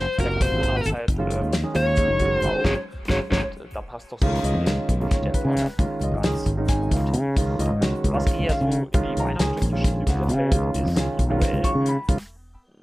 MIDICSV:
0, 0, Header, 1, 6, 480
1, 0, Start_track
1, 0, Tempo, 449102
1, 1156, Time_signature, 7, 3, 24, 8
1, 13023, End_track
2, 0, Start_track
2, 0, Title_t, "Lead electric guitar"
2, 0, Program_c, 0, 29
2, 0, Note_on_c, 0, 72, 90
2, 166, Note_off_c, 0, 72, 0
2, 215, Note_on_c, 0, 70, 76
2, 430, Note_off_c, 0, 70, 0
2, 449, Note_on_c, 0, 72, 70
2, 945, Note_off_c, 0, 72, 0
2, 1881, Note_on_c, 0, 73, 94
2, 2544, Note_off_c, 0, 73, 0
2, 2544, Note_on_c, 0, 72, 94
2, 2824, Note_off_c, 0, 72, 0
2, 2829, Note_on_c, 0, 66, 79
2, 2836, Note_on_c, 0, 68, 81
2, 2840, Note_on_c, 0, 73, 74
2, 2907, Note_off_c, 0, 66, 0
2, 2912, Note_off_c, 0, 68, 0
2, 2912, Note_off_c, 0, 73, 0
2, 3307, Note_on_c, 0, 66, 86
2, 3314, Note_on_c, 0, 73, 83
2, 3317, Note_on_c, 0, 68, 78
2, 3387, Note_off_c, 0, 66, 0
2, 3390, Note_off_c, 0, 68, 0
2, 3390, Note_off_c, 0, 73, 0
2, 3547, Note_on_c, 0, 66, 88
2, 3551, Note_on_c, 0, 73, 88
2, 3553, Note_on_c, 0, 68, 84
2, 3625, Note_off_c, 0, 73, 0
2, 3627, Note_off_c, 0, 66, 0
2, 3629, Note_off_c, 0, 68, 0
2, 13023, End_track
3, 0, Start_track
3, 0, Title_t, "Grand piano"
3, 0, Program_c, 1, 0
3, 189, Note_on_c, 1, 65, 60
3, 191, Note_on_c, 1, 48, 66
3, 194, Note_on_c, 1, 58, 60
3, 197, Note_on_c, 1, 66, 70
3, 906, Note_off_c, 1, 65, 0
3, 907, Note_off_c, 1, 48, 0
3, 908, Note_off_c, 1, 58, 0
3, 910, Note_off_c, 1, 66, 0
3, 1263, Note_on_c, 1, 56, 74
3, 1266, Note_on_c, 1, 51, 76
3, 1270, Note_on_c, 1, 61, 69
3, 1272, Note_on_c, 1, 65, 89
3, 1626, Note_off_c, 1, 56, 0
3, 1627, Note_off_c, 1, 51, 0
3, 1629, Note_off_c, 1, 61, 0
3, 1630, Note_off_c, 1, 65, 0
3, 1744, Note_on_c, 1, 56, 62
3, 1747, Note_on_c, 1, 51, 68
3, 1748, Note_on_c, 1, 61, 66
3, 1750, Note_on_c, 1, 68, 75
3, 1839, Note_off_c, 1, 56, 0
3, 1840, Note_off_c, 1, 51, 0
3, 1841, Note_off_c, 1, 61, 0
3, 1841, Note_off_c, 1, 68, 0
3, 1857, Note_on_c, 1, 51, 70
3, 1862, Note_on_c, 1, 61, 64
3, 1865, Note_on_c, 1, 56, 68
3, 1866, Note_on_c, 1, 65, 82
3, 2044, Note_off_c, 1, 51, 0
3, 2046, Note_off_c, 1, 61, 0
3, 2048, Note_off_c, 1, 56, 0
3, 2048, Note_off_c, 1, 65, 0
3, 2116, Note_on_c, 1, 51, 63
3, 2117, Note_on_c, 1, 56, 58
3, 2118, Note_on_c, 1, 61, 58
3, 2123, Note_on_c, 1, 63, 70
3, 2293, Note_off_c, 1, 51, 0
3, 2294, Note_off_c, 1, 56, 0
3, 2294, Note_off_c, 1, 61, 0
3, 2297, Note_off_c, 1, 63, 0
3, 2343, Note_on_c, 1, 51, 73
3, 2345, Note_on_c, 1, 56, 70
3, 2349, Note_on_c, 1, 61, 62
3, 2353, Note_on_c, 1, 66, 77
3, 2808, Note_off_c, 1, 61, 0
3, 2814, Note_off_c, 1, 56, 0
3, 2824, Note_on_c, 1, 61, 88
3, 2828, Note_off_c, 1, 51, 0
3, 2830, Note_on_c, 1, 54, 80
3, 2830, Note_on_c, 1, 56, 85
3, 2833, Note_off_c, 1, 66, 0
3, 2904, Note_off_c, 1, 61, 0
3, 2908, Note_off_c, 1, 54, 0
3, 2908, Note_off_c, 1, 56, 0
3, 3312, Note_on_c, 1, 61, 81
3, 3313, Note_on_c, 1, 54, 86
3, 3315, Note_on_c, 1, 56, 83
3, 3389, Note_off_c, 1, 61, 0
3, 3390, Note_off_c, 1, 54, 0
3, 3390, Note_off_c, 1, 56, 0
3, 3543, Note_on_c, 1, 54, 79
3, 3546, Note_on_c, 1, 61, 77
3, 3549, Note_on_c, 1, 56, 79
3, 3623, Note_off_c, 1, 54, 0
3, 3625, Note_off_c, 1, 61, 0
3, 3627, Note_off_c, 1, 56, 0
3, 4512, Note_on_c, 1, 51, 79
3, 4514, Note_on_c, 1, 56, 68
3, 4519, Note_on_c, 1, 61, 72
3, 4522, Note_on_c, 1, 65, 84
3, 4533, Note_on_c, 1, 77, 69
3, 4752, Note_on_c, 1, 75, 82
3, 4755, Note_off_c, 1, 77, 0
3, 4868, Note_off_c, 1, 51, 0
3, 4869, Note_off_c, 1, 56, 0
3, 4871, Note_off_c, 1, 61, 0
3, 4873, Note_off_c, 1, 65, 0
3, 4977, Note_on_c, 1, 51, 65
3, 4982, Note_on_c, 1, 56, 64
3, 4986, Note_on_c, 1, 61, 66
3, 4988, Note_on_c, 1, 65, 75
3, 5251, Note_off_c, 1, 51, 0
3, 5254, Note_off_c, 1, 56, 0
3, 5256, Note_off_c, 1, 61, 0
3, 5256, Note_off_c, 1, 65, 0
3, 5350, Note_on_c, 1, 51, 71
3, 5354, Note_on_c, 1, 56, 61
3, 5355, Note_on_c, 1, 61, 62
3, 5358, Note_on_c, 1, 65, 74
3, 5428, Note_off_c, 1, 75, 0
3, 5490, Note_on_c, 1, 73, 72
3, 5710, Note_on_c, 1, 71, 72
3, 5713, Note_off_c, 1, 73, 0
3, 5974, Note_off_c, 1, 51, 0
3, 5977, Note_off_c, 1, 56, 0
3, 5977, Note_off_c, 1, 61, 0
3, 5979, Note_off_c, 1, 65, 0
3, 6183, Note_on_c, 1, 51, 76
3, 6189, Note_on_c, 1, 56, 70
3, 6189, Note_on_c, 1, 61, 74
3, 6191, Note_on_c, 1, 65, 82
3, 6388, Note_off_c, 1, 71, 0
3, 6450, Note_on_c, 1, 75, 75
3, 6544, Note_off_c, 1, 51, 0
3, 6547, Note_off_c, 1, 56, 0
3, 6547, Note_off_c, 1, 61, 0
3, 6548, Note_off_c, 1, 65, 0
3, 6670, Note_on_c, 1, 51, 76
3, 6673, Note_on_c, 1, 68, 79
3, 6674, Note_off_c, 1, 75, 0
3, 6674, Note_on_c, 1, 56, 63
3, 6674, Note_on_c, 1, 61, 65
3, 6938, Note_off_c, 1, 51, 0
3, 6940, Note_off_c, 1, 56, 0
3, 6940, Note_off_c, 1, 61, 0
3, 6940, Note_off_c, 1, 68, 0
3, 7024, Note_on_c, 1, 51, 72
3, 7026, Note_on_c, 1, 56, 65
3, 7033, Note_on_c, 1, 63, 76
3, 7034, Note_on_c, 1, 61, 68
3, 7151, Note_on_c, 1, 80, 92
3, 7367, Note_on_c, 1, 76, 50
3, 7384, Note_off_c, 1, 80, 0
3, 7395, Note_off_c, 1, 76, 0
3, 7414, Note_on_c, 1, 77, 69
3, 7653, Note_off_c, 1, 51, 0
3, 7654, Note_off_c, 1, 56, 0
3, 7658, Note_off_c, 1, 61, 0
3, 7658, Note_off_c, 1, 63, 0
3, 7882, Note_on_c, 1, 56, 71
3, 7884, Note_on_c, 1, 51, 82
3, 7884, Note_on_c, 1, 65, 83
3, 7885, Note_on_c, 1, 61, 68
3, 8081, Note_off_c, 1, 77, 0
3, 8126, Note_on_c, 1, 75, 77
3, 8235, Note_off_c, 1, 56, 0
3, 8236, Note_off_c, 1, 51, 0
3, 8236, Note_off_c, 1, 61, 0
3, 8236, Note_off_c, 1, 65, 0
3, 8348, Note_on_c, 1, 51, 78
3, 8349, Note_on_c, 1, 56, 69
3, 8351, Note_on_c, 1, 61, 70
3, 8353, Note_off_c, 1, 75, 0
3, 8356, Note_on_c, 1, 66, 81
3, 8379, Note_on_c, 1, 73, 62
3, 8619, Note_off_c, 1, 51, 0
3, 8620, Note_off_c, 1, 56, 0
3, 8621, Note_off_c, 1, 61, 0
3, 8623, Note_off_c, 1, 66, 0
3, 8704, Note_on_c, 1, 51, 75
3, 8705, Note_on_c, 1, 56, 66
3, 8712, Note_on_c, 1, 61, 67
3, 8713, Note_on_c, 1, 65, 85
3, 9045, Note_off_c, 1, 73, 0
3, 9086, Note_on_c, 1, 77, 81
3, 9314, Note_off_c, 1, 77, 0
3, 9335, Note_off_c, 1, 51, 0
3, 9335, Note_off_c, 1, 56, 0
3, 9339, Note_off_c, 1, 61, 0
3, 9339, Note_off_c, 1, 65, 0
3, 9556, Note_on_c, 1, 56, 88
3, 9558, Note_on_c, 1, 51, 92
3, 9559, Note_on_c, 1, 61, 86
3, 9560, Note_on_c, 1, 65, 96
3, 9832, Note_on_c, 1, 82, 92
3, 9914, Note_off_c, 1, 56, 0
3, 9915, Note_off_c, 1, 51, 0
3, 9916, Note_off_c, 1, 61, 0
3, 9916, Note_off_c, 1, 65, 0
3, 10036, Note_on_c, 1, 51, 71
3, 10036, Note_on_c, 1, 56, 66
3, 10040, Note_on_c, 1, 61, 69
3, 10041, Note_on_c, 1, 80, 79
3, 10043, Note_on_c, 1, 68, 81
3, 10048, Note_off_c, 1, 82, 0
3, 10305, Note_off_c, 1, 51, 0
3, 10305, Note_off_c, 1, 56, 0
3, 10307, Note_off_c, 1, 61, 0
3, 10309, Note_off_c, 1, 68, 0
3, 10391, Note_on_c, 1, 61, 64
3, 10394, Note_on_c, 1, 51, 69
3, 10394, Note_on_c, 1, 56, 62
3, 10396, Note_on_c, 1, 65, 79
3, 10718, Note_off_c, 1, 80, 0
3, 10784, Note_on_c, 1, 78, 70
3, 11006, Note_off_c, 1, 78, 0
3, 11008, Note_on_c, 1, 77, 70
3, 11021, Note_off_c, 1, 61, 0
3, 11022, Note_off_c, 1, 51, 0
3, 11022, Note_off_c, 1, 56, 0
3, 11023, Note_off_c, 1, 65, 0
3, 11236, Note_on_c, 1, 51, 73
3, 11239, Note_on_c, 1, 56, 70
3, 11247, Note_on_c, 1, 61, 70
3, 11247, Note_on_c, 1, 65, 86
3, 11596, Note_off_c, 1, 51, 0
3, 11597, Note_off_c, 1, 56, 0
3, 11601, Note_off_c, 1, 61, 0
3, 11601, Note_off_c, 1, 65, 0
3, 11683, Note_off_c, 1, 77, 0
3, 11709, Note_on_c, 1, 51, 72
3, 11713, Note_on_c, 1, 56, 66
3, 11716, Note_on_c, 1, 61, 68
3, 11722, Note_on_c, 1, 65, 79
3, 11755, Note_on_c, 1, 80, 69
3, 11972, Note_off_c, 1, 80, 0
3, 11983, Note_off_c, 1, 51, 0
3, 11985, Note_off_c, 1, 56, 0
3, 11987, Note_off_c, 1, 61, 0
3, 11990, Note_off_c, 1, 65, 0
3, 12073, Note_on_c, 1, 51, 88
3, 12074, Note_on_c, 1, 56, 77
3, 12077, Note_on_c, 1, 61, 78
3, 12084, Note_on_c, 1, 65, 94
3, 12445, Note_on_c, 1, 85, 104
3, 12676, Note_off_c, 1, 85, 0
3, 12702, Note_off_c, 1, 51, 0
3, 12703, Note_off_c, 1, 56, 0
3, 12703, Note_on_c, 1, 83, 81
3, 12705, Note_off_c, 1, 61, 0
3, 12708, Note_off_c, 1, 65, 0
3, 12915, Note_on_c, 1, 51, 78
3, 12917, Note_on_c, 1, 56, 70
3, 12917, Note_on_c, 1, 61, 74
3, 12922, Note_on_c, 1, 65, 92
3, 13023, Note_off_c, 1, 51, 0
3, 13023, Note_off_c, 1, 56, 0
3, 13023, Note_off_c, 1, 61, 0
3, 13023, Note_off_c, 1, 65, 0
3, 13023, Note_off_c, 1, 83, 0
3, 13023, End_track
4, 0, Start_track
4, 0, Title_t, "Fretless electric bass"
4, 0, Program_c, 2, 35
4, 195, Note_on_c, 2, 30, 84
4, 532, Note_off_c, 2, 30, 0
4, 554, Note_on_c, 2, 32, 79
4, 891, Note_off_c, 2, 32, 0
4, 914, Note_on_c, 2, 32, 79
4, 1027, Note_off_c, 2, 32, 0
4, 1155, Note_on_c, 2, 30, 82
4, 1491, Note_off_c, 2, 30, 0
4, 1514, Note_on_c, 2, 39, 71
4, 1738, Note_off_c, 2, 39, 0
4, 1872, Note_on_c, 2, 39, 79
4, 2208, Note_off_c, 2, 39, 0
4, 2227, Note_on_c, 2, 30, 77
4, 2565, Note_off_c, 2, 30, 0
4, 2583, Note_on_c, 2, 30, 78
4, 2697, Note_off_c, 2, 30, 0
4, 2829, Note_on_c, 2, 32, 86
4, 2920, Note_off_c, 2, 32, 0
4, 3307, Note_on_c, 2, 32, 85
4, 3399, Note_off_c, 2, 32, 0
4, 3547, Note_on_c, 2, 32, 86
4, 3638, Note_off_c, 2, 32, 0
4, 4507, Note_on_c, 2, 37, 91
4, 4732, Note_off_c, 2, 37, 0
4, 4739, Note_on_c, 2, 37, 84
4, 4850, Note_off_c, 2, 37, 0
4, 4857, Note_on_c, 2, 41, 83
4, 4975, Note_off_c, 2, 41, 0
4, 4984, Note_on_c, 2, 37, 82
4, 5099, Note_off_c, 2, 37, 0
4, 5225, Note_on_c, 2, 35, 93
4, 5451, Note_off_c, 2, 35, 0
4, 5583, Note_on_c, 2, 37, 77
4, 5698, Note_off_c, 2, 37, 0
4, 5821, Note_on_c, 2, 49, 80
4, 6049, Note_off_c, 2, 49, 0
4, 6186, Note_on_c, 2, 37, 94
4, 6294, Note_off_c, 2, 37, 0
4, 6421, Note_on_c, 2, 37, 84
4, 6536, Note_on_c, 2, 32, 85
4, 6552, Note_off_c, 2, 37, 0
4, 6655, Note_off_c, 2, 32, 0
4, 6662, Note_on_c, 2, 37, 86
4, 6778, Note_off_c, 2, 37, 0
4, 6906, Note_on_c, 2, 32, 84
4, 7357, Note_off_c, 2, 32, 0
4, 7387, Note_on_c, 2, 37, 84
4, 7629, Note_on_c, 2, 49, 97
4, 7645, Note_off_c, 2, 37, 0
4, 7855, Note_off_c, 2, 49, 0
4, 7871, Note_on_c, 2, 37, 94
4, 8096, Note_off_c, 2, 37, 0
4, 8111, Note_on_c, 2, 37, 85
4, 8224, Note_off_c, 2, 37, 0
4, 8235, Note_on_c, 2, 44, 88
4, 8346, Note_off_c, 2, 44, 0
4, 8360, Note_on_c, 2, 37, 94
4, 8469, Note_off_c, 2, 37, 0
4, 8594, Note_on_c, 2, 37, 100
4, 8819, Note_off_c, 2, 37, 0
4, 8967, Note_on_c, 2, 37, 81
4, 9069, Note_off_c, 2, 37, 0
4, 9202, Note_on_c, 2, 49, 78
4, 9423, Note_off_c, 2, 49, 0
4, 9557, Note_on_c, 2, 37, 86
4, 9669, Note_off_c, 2, 37, 0
4, 9799, Note_on_c, 2, 37, 81
4, 9916, Note_off_c, 2, 37, 0
4, 9916, Note_on_c, 2, 34, 93
4, 10029, Note_off_c, 2, 34, 0
4, 10044, Note_on_c, 2, 37, 83
4, 10153, Note_off_c, 2, 37, 0
4, 10280, Note_on_c, 2, 34, 82
4, 10728, Note_off_c, 2, 34, 0
4, 10761, Note_on_c, 2, 37, 84
4, 10994, Note_on_c, 2, 49, 94
4, 11010, Note_off_c, 2, 37, 0
4, 11221, Note_off_c, 2, 49, 0
4, 11239, Note_on_c, 2, 37, 92
4, 11464, Note_off_c, 2, 37, 0
4, 11483, Note_on_c, 2, 37, 78
4, 11594, Note_off_c, 2, 37, 0
4, 11600, Note_on_c, 2, 41, 89
4, 11713, Note_off_c, 2, 41, 0
4, 11717, Note_on_c, 2, 37, 92
4, 11831, Note_off_c, 2, 37, 0
4, 11958, Note_on_c, 2, 35, 94
4, 12184, Note_off_c, 2, 35, 0
4, 12321, Note_on_c, 2, 37, 84
4, 12433, Note_off_c, 2, 37, 0
4, 12560, Note_on_c, 2, 49, 78
4, 12785, Note_off_c, 2, 49, 0
4, 12917, Note_on_c, 2, 37, 93
4, 13023, Note_off_c, 2, 37, 0
4, 13023, End_track
5, 0, Start_track
5, 0, Title_t, "Muted fretless electric bass strokes"
5, 9679, Note_on_c, 9, 29, 36
5, 9786, Note_off_c, 9, 29, 0
5, 12198, Note_on_c, 9, 29, 32
5, 12305, Note_off_c, 9, 29, 0
5, 12440, Note_on_c, 9, 29, 36
5, 12547, Note_off_c, 9, 29, 0
5, 13023, End_track
6, 0, Start_track
6, 0, Title_t, "Drums"
6, 197, Note_on_c, 9, 36, 63
6, 198, Note_on_c, 9, 42, 55
6, 304, Note_off_c, 9, 36, 0
6, 305, Note_off_c, 9, 42, 0
6, 436, Note_on_c, 9, 36, 97
6, 436, Note_on_c, 9, 42, 79
6, 543, Note_off_c, 9, 36, 0
6, 543, Note_off_c, 9, 42, 0
6, 674, Note_on_c, 9, 42, 55
6, 676, Note_on_c, 9, 36, 70
6, 781, Note_off_c, 9, 42, 0
6, 783, Note_off_c, 9, 36, 0
6, 916, Note_on_c, 9, 42, 59
6, 1023, Note_off_c, 9, 42, 0
6, 1156, Note_on_c, 9, 42, 74
6, 1157, Note_on_c, 9, 36, 102
6, 1263, Note_off_c, 9, 42, 0
6, 1264, Note_off_c, 9, 36, 0
6, 1395, Note_on_c, 9, 42, 55
6, 1502, Note_off_c, 9, 42, 0
6, 1631, Note_on_c, 9, 42, 71
6, 1638, Note_on_c, 9, 38, 93
6, 1738, Note_off_c, 9, 42, 0
6, 1745, Note_off_c, 9, 38, 0
6, 1873, Note_on_c, 9, 42, 53
6, 1979, Note_off_c, 9, 42, 0
6, 2106, Note_on_c, 9, 42, 74
6, 2111, Note_on_c, 9, 36, 95
6, 2212, Note_off_c, 9, 42, 0
6, 2218, Note_off_c, 9, 36, 0
6, 2345, Note_on_c, 9, 42, 53
6, 2351, Note_on_c, 9, 36, 67
6, 2452, Note_off_c, 9, 42, 0
6, 2458, Note_off_c, 9, 36, 0
6, 2589, Note_on_c, 9, 42, 54
6, 2696, Note_off_c, 9, 42, 0
6, 2828, Note_on_c, 9, 36, 84
6, 2832, Note_on_c, 9, 38, 84
6, 2935, Note_off_c, 9, 36, 0
6, 2939, Note_off_c, 9, 38, 0
6, 3308, Note_on_c, 9, 36, 85
6, 3313, Note_on_c, 9, 38, 82
6, 3415, Note_off_c, 9, 36, 0
6, 3420, Note_off_c, 9, 38, 0
6, 3547, Note_on_c, 9, 36, 79
6, 3552, Note_on_c, 9, 38, 82
6, 3654, Note_off_c, 9, 36, 0
6, 3659, Note_off_c, 9, 38, 0
6, 4506, Note_on_c, 9, 36, 106
6, 4506, Note_on_c, 9, 49, 99
6, 4613, Note_off_c, 9, 36, 0
6, 4613, Note_off_c, 9, 49, 0
6, 4747, Note_on_c, 9, 42, 59
6, 4854, Note_off_c, 9, 42, 0
6, 4986, Note_on_c, 9, 42, 77
6, 4993, Note_on_c, 9, 38, 106
6, 5093, Note_off_c, 9, 42, 0
6, 5100, Note_off_c, 9, 38, 0
6, 5225, Note_on_c, 9, 36, 69
6, 5226, Note_on_c, 9, 42, 58
6, 5332, Note_off_c, 9, 36, 0
6, 5333, Note_off_c, 9, 42, 0
6, 5462, Note_on_c, 9, 42, 78
6, 5466, Note_on_c, 9, 36, 109
6, 5469, Note_on_c, 9, 38, 32
6, 5569, Note_off_c, 9, 42, 0
6, 5573, Note_off_c, 9, 36, 0
6, 5576, Note_off_c, 9, 38, 0
6, 5708, Note_on_c, 9, 36, 75
6, 5709, Note_on_c, 9, 42, 56
6, 5815, Note_off_c, 9, 36, 0
6, 5816, Note_off_c, 9, 42, 0
6, 5951, Note_on_c, 9, 42, 58
6, 5959, Note_on_c, 9, 38, 34
6, 6058, Note_off_c, 9, 42, 0
6, 6066, Note_off_c, 9, 38, 0
6, 6187, Note_on_c, 9, 36, 107
6, 6188, Note_on_c, 9, 42, 81
6, 6294, Note_off_c, 9, 36, 0
6, 6295, Note_off_c, 9, 42, 0
6, 6428, Note_on_c, 9, 42, 56
6, 6535, Note_off_c, 9, 42, 0
6, 6663, Note_on_c, 9, 42, 79
6, 6670, Note_on_c, 9, 38, 104
6, 6770, Note_off_c, 9, 42, 0
6, 6777, Note_off_c, 9, 38, 0
6, 6903, Note_on_c, 9, 42, 59
6, 6907, Note_on_c, 9, 36, 68
6, 7010, Note_off_c, 9, 42, 0
6, 7014, Note_off_c, 9, 36, 0
6, 7143, Note_on_c, 9, 42, 82
6, 7147, Note_on_c, 9, 36, 103
6, 7151, Note_on_c, 9, 38, 33
6, 7250, Note_off_c, 9, 42, 0
6, 7254, Note_off_c, 9, 36, 0
6, 7257, Note_off_c, 9, 38, 0
6, 7390, Note_on_c, 9, 36, 70
6, 7390, Note_on_c, 9, 42, 64
6, 7496, Note_off_c, 9, 42, 0
6, 7497, Note_off_c, 9, 36, 0
6, 7627, Note_on_c, 9, 42, 60
6, 7734, Note_off_c, 9, 42, 0
6, 7872, Note_on_c, 9, 36, 106
6, 7872, Note_on_c, 9, 42, 91
6, 7979, Note_off_c, 9, 36, 0
6, 7979, Note_off_c, 9, 42, 0
6, 8117, Note_on_c, 9, 42, 58
6, 8224, Note_off_c, 9, 42, 0
6, 8358, Note_on_c, 9, 42, 80
6, 8365, Note_on_c, 9, 38, 108
6, 8464, Note_off_c, 9, 42, 0
6, 8472, Note_off_c, 9, 38, 0
6, 8595, Note_on_c, 9, 36, 67
6, 8598, Note_on_c, 9, 42, 62
6, 8702, Note_off_c, 9, 36, 0
6, 8705, Note_off_c, 9, 42, 0
6, 8835, Note_on_c, 9, 36, 111
6, 8837, Note_on_c, 9, 42, 78
6, 8942, Note_off_c, 9, 36, 0
6, 8944, Note_off_c, 9, 42, 0
6, 9075, Note_on_c, 9, 36, 73
6, 9075, Note_on_c, 9, 42, 57
6, 9083, Note_on_c, 9, 38, 33
6, 9182, Note_off_c, 9, 36, 0
6, 9182, Note_off_c, 9, 42, 0
6, 9190, Note_off_c, 9, 38, 0
6, 9316, Note_on_c, 9, 42, 57
6, 9422, Note_off_c, 9, 42, 0
6, 9555, Note_on_c, 9, 42, 81
6, 9557, Note_on_c, 9, 36, 110
6, 9662, Note_off_c, 9, 42, 0
6, 9664, Note_off_c, 9, 36, 0
6, 9800, Note_on_c, 9, 42, 58
6, 9906, Note_off_c, 9, 42, 0
6, 10040, Note_on_c, 9, 42, 79
6, 10047, Note_on_c, 9, 38, 101
6, 10147, Note_off_c, 9, 42, 0
6, 10154, Note_off_c, 9, 38, 0
6, 10280, Note_on_c, 9, 36, 66
6, 10281, Note_on_c, 9, 42, 57
6, 10387, Note_off_c, 9, 36, 0
6, 10388, Note_off_c, 9, 42, 0
6, 10521, Note_on_c, 9, 36, 103
6, 10522, Note_on_c, 9, 42, 77
6, 10529, Note_on_c, 9, 38, 35
6, 10628, Note_off_c, 9, 36, 0
6, 10629, Note_off_c, 9, 42, 0
6, 10636, Note_off_c, 9, 38, 0
6, 10761, Note_on_c, 9, 36, 75
6, 10763, Note_on_c, 9, 42, 61
6, 10770, Note_on_c, 9, 38, 32
6, 10868, Note_off_c, 9, 36, 0
6, 10870, Note_off_c, 9, 42, 0
6, 10877, Note_off_c, 9, 38, 0
6, 11001, Note_on_c, 9, 42, 60
6, 11107, Note_off_c, 9, 42, 0
6, 11240, Note_on_c, 9, 42, 88
6, 11241, Note_on_c, 9, 36, 112
6, 11347, Note_off_c, 9, 36, 0
6, 11347, Note_off_c, 9, 42, 0
6, 11482, Note_on_c, 9, 42, 63
6, 11589, Note_off_c, 9, 42, 0
6, 11718, Note_on_c, 9, 42, 89
6, 11726, Note_on_c, 9, 38, 103
6, 11825, Note_off_c, 9, 42, 0
6, 11833, Note_off_c, 9, 38, 0
6, 11959, Note_on_c, 9, 42, 65
6, 11961, Note_on_c, 9, 36, 71
6, 12066, Note_off_c, 9, 42, 0
6, 12068, Note_off_c, 9, 36, 0
6, 12200, Note_on_c, 9, 42, 90
6, 12201, Note_on_c, 9, 36, 107
6, 12208, Note_on_c, 9, 38, 35
6, 12307, Note_off_c, 9, 36, 0
6, 12307, Note_off_c, 9, 42, 0
6, 12315, Note_off_c, 9, 38, 0
6, 12440, Note_on_c, 9, 36, 81
6, 12443, Note_on_c, 9, 42, 65
6, 12547, Note_off_c, 9, 36, 0
6, 12550, Note_off_c, 9, 42, 0
6, 12675, Note_on_c, 9, 42, 62
6, 12782, Note_off_c, 9, 42, 0
6, 12918, Note_on_c, 9, 42, 86
6, 12919, Note_on_c, 9, 36, 116
6, 13023, Note_off_c, 9, 36, 0
6, 13023, Note_off_c, 9, 42, 0
6, 13023, End_track
0, 0, End_of_file